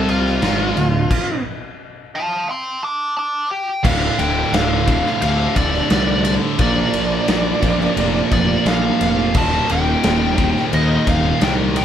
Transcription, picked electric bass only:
Already playing: C2
0.42 G#1
0.76 D1
3.84 D1
4.19 D1
4.53 D1
5.23 D2
5.57 D1
5.91 C2
6.59 A#1
6.94 A#1
7.29 A#1
7.63 A#1
7.97 F1
8.32 F1
8.66 A#1
9.01 F1
9.35 D#1
9.70 D#1
10.05 D#1
10.73 D#2
11.07 D#1
11.42 C2

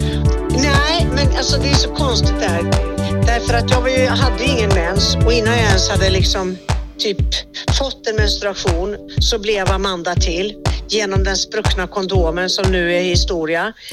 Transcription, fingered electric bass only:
0.00 D2
0.13 D2
0.50 D2
0.62 D2
0.99 D2
1.12 D2
1.49 A1
1.61 D2
1.99 D2
2.11 D2
2.48 G2
2.61 G2
2.98 G2
3.10 G2
3.47 G1
3.60 G2
3.97 G2
4.09 G2
4.46 E2
4.59 E2
4.96 E2
5.09 E2
5.46 A2
5.58 A1
5.95 G1
6.08 A1

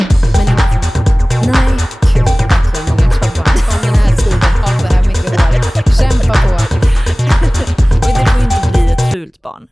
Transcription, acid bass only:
0.10 E2
0.34 E2
0.47 B2
0.58 E2
0.71 A2
0.82 E2
0.95 E2
1.19 E2
1.30 B2
1.43 E2
1.54 A2
1.67 E2
1.78 E2
2.02 E2
2.15 B2
2.26 E2
2.39 A2
2.50 E2
2.63 E2
2.87 E2
2.98 B2
3.11 E2
3.22 A2
3.35 E2
3.46 E2
3.70 E2
3.83 B2
3.94 E2
4.07 A2
4.18 E2
4.31 E2
4.55 E2
4.66 B2
4.79 E2
4.90 A2
5.03 E2
5.14 E2
5.38 E2
5.51 B2
5.62 E2
5.75 A2
5.86 E2
5.99 E2
6.23 E2
6.34 B2
6.47 E2
6.58 A2
6.71 E2
6.82 E2
7.06 E2
7.19 B2
7.30 E2
7.43 A2
7.54 E2
7.67 E2
7.78 E2
7.91 E2
8.02 E2
8.15 B2
8.26 E2
8.39 A2
8.50 E2
8.63 E2
8.74 E2
8.87 E2
8.98 B2

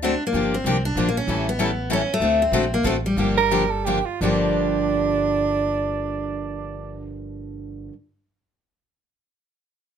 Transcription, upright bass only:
Already playing: D2
0.33 G1
0.64 C2
0.95 A#1
1.27 A1
2.20 D2
2.52 A#1
2.84 A1
3.17 G1
4.21 G1

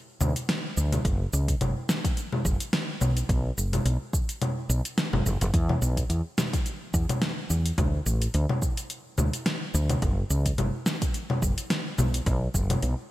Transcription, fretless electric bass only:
0.21 D2
0.77 D2
1.05 F#1
1.33 C#2
1.61 F#1
2.45 F#1
3.01 B1
3.29 B1
3.57 F#1
3.85 B1
4.69 B1
5.13 F#1
5.26 F#1
5.41 F#1
5.54 E2
5.82 B1
6.10 E2
6.94 E2
7.50 E2
7.78 D2
8.06 A1
8.34 D2
9.18 D2
9.74 D2
10.02 F#1
10.30 C#2
10.58 F#1
11.42 F#1
11.99 B1
12.26 B1
12.54 F#1
12.83 B1

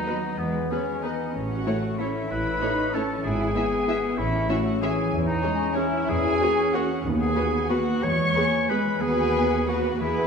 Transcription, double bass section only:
0.39 E2
1.34 A1
2.30 A1
3.24 G#1
4.18 A1
5.12 E2
6.09 E2
7.04 D#2
8.03 E2
9.01 D#2
10.00 E2

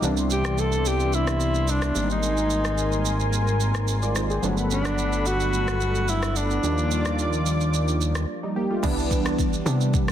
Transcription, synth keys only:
0.02 E3 G3 B3 D4
1.94 G3 A#3 C4 D4
2.04 D#4
4.03 F4 D5
4.16 D#4 C5
4.30 C4 G#4
4.42 F#3 A3 B3 D4
6.62 F3 G3 A#3 D4
8.43 G3 D#4
8.56 A#3 G4
8.71 A3 F4
8.83 E3 G3 B3 D4
9.25 E3 G3 B3 D4
9.65 E3 G3 B3 D4

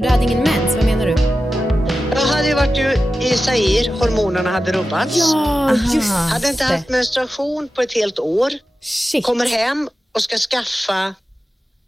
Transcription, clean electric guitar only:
Already playing: E3 G#3 C#4
0.08 F#4
0.44 G#3
0.79 B2
1.16 B2
1.51 A3
1.88 D#4
2.24 F#4
2.59 D#4
2.94 F#4
3.30 A3
3.66 D#4
4.02 E3
4.38 G#3
4.75 C#4
5.11 F#4
5.47 C#4
5.82 F#4
6.19 G#3
6.54 B2
6.90 B2
7.24 A3
7.96 F#4
8.30 D#4
8.66 F#4
9.03 A3
9.39 D#4

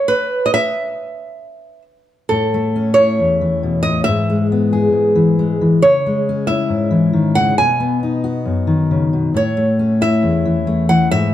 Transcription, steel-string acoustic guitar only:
2.31 A2
2.54 A3
2.76 C#4
2.98 E4
3.19 E2
3.41 E3
3.63 B2
3.86 A2
4.08 G#2
4.30 G#3
4.52 B3
4.73 G#4
4.92 G#2
5.15 E3
5.39 G#3
5.61 E3
5.83 C#3
6.06 G#3
6.29 C#4
6.48 E4
6.69 G#2
6.91 E3
7.13 D#3
7.37 C#3
7.58 B2
7.80 B3
8.03 D#4
8.24 F#4
8.45 F#2
8.67 D#3
8.91 C#3
9.13 B2
9.34 A2
9.57 A3
9.79 C#4
10.01 E4
10.23 E2
10.45 E3
10.67 A3
10.89 E3
11.11 G#2

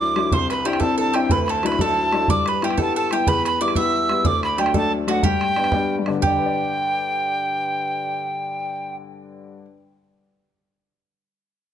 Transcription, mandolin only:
Already playing: D5
0.32 C5
0.50 B4
0.65 G4
0.80 A4
0.98 A4
1.13 G4
1.31 B4
1.49 A4
1.66 B4
1.81 A4
2.30 D5
2.48 B4
2.64 G4
2.78 A4
2.96 A4
3.13 G4
3.27 B4
3.46 B4
3.61 D5
3.76 E5
4.25 D5
4.58 G4
4.74 A4
5.08 F#4
5.24 G4
6.22 G4

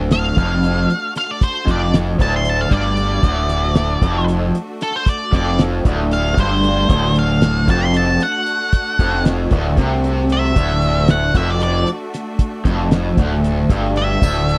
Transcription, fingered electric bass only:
Already playing: D1
0.37 F1
1.67 F1
2.19 D1
2.71 G1
3.23 D1
4.01 F1
5.32 F1
5.85 D1
6.37 G1
6.89 D1
7.68 F1
8.99 F1
9.51 D1
9.77 C2
10.56 D1
11.34 F1
12.65 F1
13.18 D1
13.70 G1
14.22 D1

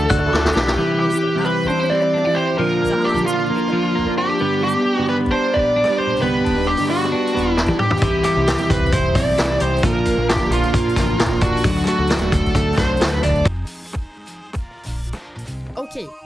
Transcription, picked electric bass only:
0.10 D2
0.32 D2
0.55 B1
8.02 C2
8.36 C2
8.70 C2
8.93 C2
9.15 B1
9.38 C2
9.61 C2
9.83 A#1
10.17 A#1
10.50 A#1
10.74 A#1
10.97 A1
11.42 A#1
11.64 D2
11.99 D2
12.32 D2
12.55 D2
12.77 C2
13.01 D2
13.24 D2

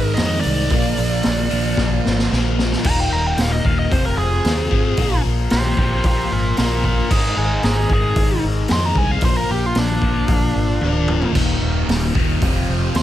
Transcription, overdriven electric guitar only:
Already playing: G#2 D#3 G#3
0.18 G#2 D#3 G#3
0.71 A#2 F3 A#3
1.50 A#2 F3 A#3
2.30 A#2 F3 A#3
2.84 D#2 A#2 D#3
3.65 D#2 A#2 D#3
3.91 F2 C3 F3
4.70 F2 C3 F3
4.98 A#2 F3 A#3
5.77 A#2 F3 A#3
6.57 A#2 F3 A#3
7.09 G#2 D#3 G#3
7.89 G#2 D#3 G#3
8.69 G#2 D#3 G#3
9.23 A#2 F3 A#3
10.03 A#2 F3 A#3
10.82 A#2 F3 A#3
11.36 D#2 A#2 D#3
12.15 D#2 A#2 D#3
12.43 F2 C3 F3

